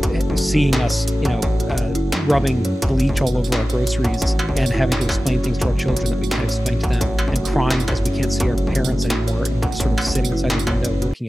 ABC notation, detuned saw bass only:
X:1
M:4/4
L:1/16
Q:"Swing 16ths" 1/4=172
K:F#m
V:1 name="Detuned saw bass" clef=bass
F,,,8 A,,,8- | A,,,3 F,,,4- F,,, F,,6- F,, z | F,,,8 A,,,8- | A,,,3 F,,,4- F,,, F,,,8 |
F,,,8 A,,,8- | A,,,3 F,,,4- F,,, F,,,8 | F,,,8 A,,,8- | A,,,3 F,,,4- F,,, F,,,8 |]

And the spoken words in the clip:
eh, seeing us, you know, uh, rubbing bleach all over our groceries and having to explain things to our children that we can't explain to them and crying because we can't see our parents anymore and we're just sort of sitting outside the window looking